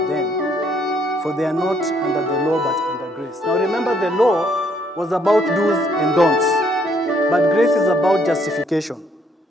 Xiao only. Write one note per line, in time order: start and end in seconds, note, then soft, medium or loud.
0.00 0.12 F#4 medium
0.17 0.43 F#4 medium
0.41 0.58 D4 medium
0.56 0.65 A4 medium
0.64 1.33 F#4 medium
1.57 1.82 F#4 medium
1.81 2.04 E4 medium
2.04 2.29 F#4 medium
2.28 2.50 A4 medium
2.48 2.95 B4 medium
3.42 3.64 A4 medium
3.63 3.70 F#4 medium
3.69 3.76 E4 medium
3.74 4.31 F#4 medium
4.30 4.76 D5 medium
5.22 5.46 E4 medium
5.45 5.66 D4 medium
5.64 5.88 E4 medium
5.89 6.12 F#4 medium
6.11 6.62 A4 medium
6.60 6.85 F#4 medium
6.84 7.07 E4 medium
7.07 8.46 D4 medium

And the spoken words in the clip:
them, for they are not under the law but under grace. Now remember, the law was about do's and don'ts, but grace is about justification.